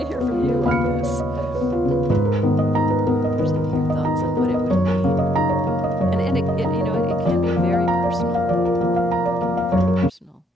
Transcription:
0.00 0.62 D#2 medium
0.00 0.14 B4 soft
0.00 1.03 C#5 medium
0.00 1.20 D#5 soft
0.00 0.66 F5 medium
0.14 0.43 B4 soft
0.21 0.58 B3 soft
0.31 0.60 F4 soft
0.42 0.81 C#3 soft
0.48 0.77 B4 soft
0.65 2.04 D#2 soft
0.65 0.95 F5 soft
0.65 2.04 B5 soft
0.65 2.05 F6 soft
0.71 2.07 C#7 soft
0.84 1.13 B4 soft
1.03 1.31 C#5 soft
1.20 1.38 D#5 soft
1.38 1.67 C#5 medium
1.55 1.84 B4 soft
1.61 1.99 B3 soft
1.72 2.01 F4 medium
1.85 2.09 C#3 soft
1.91 2.09 B4 medium
2.10 3.35 G#2 medium
2.10 2.36 B4 medium
2.25 2.52 A#4 medium
2.43 2.69 D#3 medium
2.43 2.95 B3 soft
2.59 2.85 D#5 medium
2.75 3.26 D#4 medium
2.75 3.01 A#5 medium
2.90 3.16 B4 medium
3.07 3.58 B3 medium
3.07 3.33 A#4 medium
3.24 3.49 D#5 medium
3.39 3.71 D#3 soft
3.39 3.64 B4 medium
3.56 3.81 A#4 medium
3.73 3.98 D#3 medium
3.73 4.24 B3 medium
3.90 4.14 D#5 medium
4.05 4.56 D#4 soft
4.05 4.30 A#5 medium
4.22 4.46 B4 medium
4.37 4.68 B3 medium
4.37 4.62 A#4 medium
4.54 4.69 D#5 medium
4.70 5.94 F#2 medium
4.70 4.94 C#5 medium
4.88 5.11 A#4 medium
5.04 5.28 C#3 medium
5.04 5.53 A#3 soft
5.19 5.43 D#5 medium
5.36 5.86 D#4 medium
5.36 5.59 A#5 medium
5.49 5.75 C#5 medium
5.67 6.18 A#3 soft
5.67 5.91 A#4 medium
5.84 6.08 D#5 medium
6.00 7.22 F#2 medium
6.00 6.25 C#5 medium
6.16 6.40 A#4 medium
6.32 6.56 C#3 medium
6.48 6.72 D#5 medium
6.65 7.13 D#4 medium
6.65 6.88 A#5 medium
6.81 7.04 C#5 medium
6.94 7.25 A#3 medium
6.94 7.18 A#4 medium
7.11 7.25 D#5 medium
7.25 8.48 F2 medium
7.25 7.50 D5 medium
7.44 7.67 A#4 medium
7.56 7.82 F3 medium
7.56 8.07 A#3 medium
7.73 7.98 F5 medium
7.88 8.13 A#5 medium
8.04 8.29 D5 medium
8.20 8.70 A#3 medium
8.20 8.45 A#4 medium
8.35 8.60 F5 medium
8.49 8.80 F3 medium
8.49 8.75 D5 medium
8.65 8.91 A#4 medium
8.81 9.07 F3 medium
8.81 9.31 A#3 medium
8.96 9.22 F5 medium
9.12 9.37 A#5 medium
9.25 9.52 D5 medium
9.41 9.74 A#3 medium
9.41 9.68 A#4 medium
9.57 9.74 F5 medium
9.72 10.10 F#2 medium
9.72 9.98 C#5 medium
9.88 10.10 A#4 medium
10.02 10.10 C#3 medium
10.02 10.10 A#3 medium

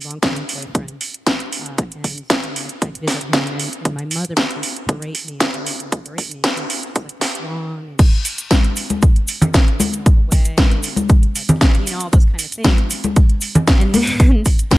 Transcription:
0.11 closed hi-hat soft
0.23 kick loud
0.23 snare loud
0.23 closed hi-hat medium
0.36 closed hi-hat soft
0.49 open hi-hat loud
0.62 closed hi-hat soft
0.75 kick loud
0.75 closed hi-hat medium
0.88 closed hi-hat soft
1.01 open hi-hat loud
1.14 closed hi-hat soft
1.27 kick loud
1.27 snare loud
1.27 closed hi-hat medium
1.40 closed hi-hat soft
1.52 open hi-hat loud
1.66 closed hi-hat soft
1.78 kick loud
1.78 closed hi-hat medium
1.92 closed hi-hat soft
2.04 kick medium
2.04 open hi-hat loud
2.18 closed hi-hat soft
2.30 kick loud
2.30 snare loud
2.30 closed hi-hat medium
2.44 closed hi-hat soft
2.56 open hi-hat loud
2.69 closed hi-hat soft
2.82 kick loud
2.82 closed hi-hat medium
2.95 closed hi-hat soft
3.08 snare medium
3.08 open hi-hat loud
3.21 closed hi-hat soft
3.33 kick loud
3.33 snare loud
3.33 closed hi-hat medium
3.47 closed hi-hat soft
3.59 open hi-hat loud
3.73 closed hi-hat soft
3.85 kick loud
3.85 closed hi-hat medium
3.99 closed hi-hat soft
4.11 open hi-hat loud
4.25 closed hi-hat soft
4.37 kick loud
4.37 snare loud
4.37 closed hi-hat medium
4.51 closed hi-hat soft
4.63 open hi-hat loud
4.76 closed hi-hat soft
4.89 kick loud
4.89 closed hi-hat medium
5.02 closed hi-hat soft
5.15 open hi-hat loud
5.28 closed hi-hat soft
5.40 kick loud
5.40 snare loud
5.40 closed hi-hat medium
5.54 closed hi-hat soft
5.66 open hi-hat loud
5.80 closed hi-hat soft
5.92 kick loud
5.92 closed hi-hat medium
6.06 closed hi-hat soft
6.18 kick medium
6.18 open hi-hat loud
6.31 closed hi-hat soft
6.44 kick loud
6.44 snare loud
6.44 closed hi-hat medium
6.57 closed hi-hat soft
6.70 open hi-hat loud
6.83 closed hi-hat soft
6.96 kick loud
6.96 closed hi-hat medium
7.09 closed hi-hat soft
7.21 snare medium
7.21 open hi-hat loud
7.35 closed hi-hat soft
7.99 kick loud
7.99 closed hi-hat medium
7.99 crash loud
7.99 cabasa soft
8.25 open hi-hat loud
8.25 cabasa medium
8.38 closed hi-hat medium
8.38 cabasa medium
8.51 kick loud
8.51 snare loud
8.51 closed hi-hat medium
8.51 high conga medium
8.51 cabasa soft
8.64 closed hi-hat soft
8.76 open hi-hat loud
8.76 cabasa medium
8.90 closed hi-hat medium
8.90 high conga medium
8.90 cabasa medium
9.02 kick loud
9.02 closed hi-hat medium
9.02 cabasa soft
9.16 closed hi-hat soft
9.28 open hi-hat loud
9.28 cabasa medium
9.42 closed hi-hat medium
9.42 low conga loud
9.42 cabasa medium
9.54 kick loud
9.54 snare loud
9.54 closed hi-hat medium
9.54 cabasa soft
9.68 closed hi-hat soft
9.80 open hi-hat loud
9.80 high conga medium
9.80 cabasa loud
9.93 closed hi-hat medium
9.93 cabasa medium
10.06 kick loud
10.06 closed hi-hat medium
10.06 cabasa soft
10.32 kick medium
10.32 open hi-hat loud
10.32 cabasa medium
10.45 closed hi-hat medium
10.45 cabasa medium
10.57 kick loud
10.57 snare loud
10.57 closed hi-hat medium
10.57 high conga medium
10.57 cabasa soft
10.71 closed hi-hat soft
10.83 open hi-hat loud
10.83 cabasa loud
10.96 closed hi-hat medium
10.96 high conga medium
10.96 cabasa medium
11.09 kick loud
11.09 closed hi-hat medium
11.09 cabasa soft
11.23 closed hi-hat soft
11.36 open hi-hat loud
11.36 cabasa loud
11.49 closed hi-hat medium
11.49 low conga medium
11.49 cabasa medium
11.61 kick loud
11.61 snare loud
11.61 closed hi-hat medium
11.61 cabasa soft
11.75 closed hi-hat soft
11.87 open hi-hat loud
11.87 cabasa medium
12.00 closed hi-hat medium
12.00 cabasa medium
12.13 kick loud
12.13 closed hi-hat medium
12.13 cabasa soft
12.39 open hi-hat loud
12.39 cabasa medium
12.52 closed hi-hat medium
12.52 cabasa medium
12.64 kick loud
12.64 snare loud
12.64 closed hi-hat medium
12.64 high conga medium
12.64 cabasa soft
12.78 closed hi-hat soft
12.90 open hi-hat loud
12.90 cabasa medium
13.04 closed hi-hat soft
13.04 high conga medium
13.04 cabasa soft
13.16 kick loud
13.16 closed hi-hat medium
13.16 cabasa soft
13.29 closed hi-hat soft
13.41 open hi-hat loud
13.41 cabasa medium
13.55 closed hi-hat medium
13.55 low conga loud
13.55 cabasa soft
13.67 kick loud
13.67 snare loud
13.67 closed hi-hat medium
13.67 cabasa soft
13.81 closed hi-hat soft
13.94 open hi-hat loud
13.94 high conga medium
13.94 cabasa medium
14.07 closed hi-hat medium
14.07 cabasa soft
14.20 kick loud
14.20 closed hi-hat medium
14.20 cabasa soft
14.45 kick medium
14.45 open hi-hat loud
14.45 cabasa medium
14.59 closed hi-hat medium
14.59 cabasa soft
14.71 kick loud
14.71 snare loud
14.71 closed hi-hat medium
14.71 high conga medium
14.71 cabasa soft

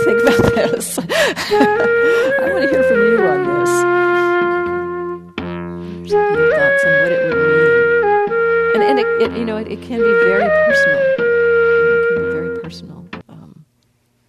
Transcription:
0.00 0.38 F1 medium
0.00 0.73 A#4 medium
0.53 0.74 F2 medium
0.77 1.39 F2 medium
1.49 2.32 F1 medium
1.49 1.78 G#4 medium
1.76 2.25 A#4 loud
2.23 2.32 C5 medium
2.31 2.40 C#5 medium
2.39 2.48 C5 medium
2.47 2.67 F2 medium
2.47 2.55 C#5 medium
2.53 2.63 C5 medium
2.62 2.72 C#5 medium
2.70 3.33 F2 medium
2.70 2.96 C5 loud
2.95 3.20 A#4 medium
3.18 3.45 F#4 medium
3.44 4.27 F1 medium
3.44 5.13 F4 medium
4.41 4.62 F2 medium
4.66 5.27 F2 medium
5.38 6.20 F2 loud
6.10 6.36 G#4 medium
6.34 6.75 F2 medium
6.34 6.53 A#4 loud
6.51 6.60 D#5 medium
6.58 7.07 C#5 loud
6.83 7.24 F2 medium
7.06 7.32 C5 medium
7.30 8.13 F2 loud
7.30 8.05 A#4 loud
8.03 8.28 G#4 medium
8.27 8.69 F2 medium
8.27 8.79 A#4 medium
8.77 9.18 F2 medium
8.77 9.03 G#4 medium
9.02 9.25 A#4 medium
9.25 10.07 F2 loud
9.97 10.42 A#4 loud
10.22 10.63 F2 medium
10.41 10.47 F5 medium
10.46 10.72 D#5 medium
10.70 11.11 F2 medium
10.70 10.96 C#5 loud
10.94 11.17 C5 medium
11.18 12.01 F2 loud
11.18 12.60 A#4 medium
12.16 12.57 F2 medium
12.64 13.05 F2 medium
13.13 13.21 F2 loud

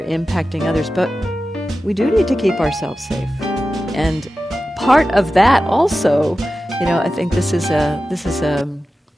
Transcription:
0.00 0.26 D2 medium
0.00 0.56 D#5 medium
0.28 0.73 F#2 medium
0.28 kick soft
0.28 snare medium
0.28 hi-hat pedal medium
0.59 1.19 A3 medium
0.59 1.19 C4 medium
0.59 1.19 D#4 medium
0.59 1.19 F#4 medium
0.59 0.75 D5 loud
0.59 snare soft
0.75 1.20 A2 loud
0.75 1.06 C5 medium
0.75 kick soft
0.75 snare soft
1.06 1.21 B4 medium
1.22 1.68 G2 medium
1.22 1.53 A#4 medium
1.22 brush sweep soft
1.22 kick soft
1.22 snare soft
1.55 1.64 D4 medium
1.68 2.14 F2 medium
1.68 kick soft
1.68 snare medium
1.68 hi-hat pedal medium
2.00 2.59 A3 medium
2.00 2.60 A#3 medium
2.00 2.60 D4 medium
2.00 2.60 F4 medium
2.16 2.61 D#2 loud
2.16 2.48 D5 medium
2.16 kick soft
2.16 snare soft
2.49 2.63 F5 loud
2.63 3.08 D2 medium
2.63 3.38 G#5 loud
2.63 brush sweep soft
2.63 kick soft
2.63 snare soft
3.10 3.39 C2 medium
3.10 kick soft
3.10 snare medium
3.10 hi-hat pedal medium
3.39 4.00 G#3 medium
3.39 4.00 C4 medium
3.39 4.00 D4 medium
3.39 4.01 G4 medium
3.39 3.85 G5 loud
3.39 muted upright bass stroke soft
3.39 snare soft
3.56 4.02 A#1 medium
3.56 hi-hat pedal medium
3.73 snare medium
3.88 snare medium
4.03 4.49 D#2 medium
4.03 brush sweep medium
4.03 kick medium
4.03 snare soft
4.03 crash medium
4.37 4.51 D5 medium
4.50 4.96 D2 medium
4.50 4.81 F5 medium
4.50 kick soft
4.50 snare medium
4.50 hi-hat pedal medium
4.80 5.40 A#3 medium
4.80 5.41 D4 medium
4.80 5.41 F4 medium
4.80 5.41 G4 medium
4.80 5.41 A5 loud
4.80 snare soft
4.97 5.43 A#1 medium
4.97 kick soft
4.97 snare soft
5.44 5.90 F2 medium
5.44 5.72 A3 medium
5.44 5.72 D4 medium
5.44 5.72 D#4 medium
5.44 5.73 G4 medium
5.44 5.89 G5 medium
5.44 brush sweep medium
5.44 kick soft
5.44 snare soft
5.90 6.37 G2 medium
5.90 6.19 A3 medium
5.90 6.19 D4 medium
5.90 6.19 D#4 medium
5.90 6.19 G4 medium
5.90 kick soft
5.90 snare medium
5.90 hi-hat pedal medium
6.22 snare soft
6.38 6.84 A2 medium
6.38 kick soft
6.38 snare medium
6.38 hi-hat pedal medium
6.42 6.70 F5 medium
6.69 6.86 G5 loud
6.69 snare soft
6.85 7.31 A#2 medium
6.85 7.13 C4 medium
6.85 7.13 D4 medium
6.85 7.13 F4 medium
6.85 7.14 G4 medium
6.85 7.60 A#5 loud
6.85 brush sweep soft
6.85 kick soft
6.85 snare soft
7.30 7.77 G2 medium
7.30 8.03 C4 medium
7.30 8.03 D4 medium
7.30 8.03 F4 medium
7.30 8.04 G4 medium
7.30 kick soft
7.30 snare medium
7.30 hi-hat pedal medium
7.62 8.07 G5 loud
7.62 snare soft
7.78 8.24 D#2 loud
7.78 kick soft
7.78 snare soft
8.24 8.61 D2 medium
8.24 8.53 C4 medium
8.24 8.53 D4 medium
8.24 8.54 F4 medium
8.24 8.54 G4 medium
8.24 snare medium
8.57 snare medium

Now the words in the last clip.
impacting others, but we do need to keep ourselves safe. And part of that also, you know, I think this is a this is a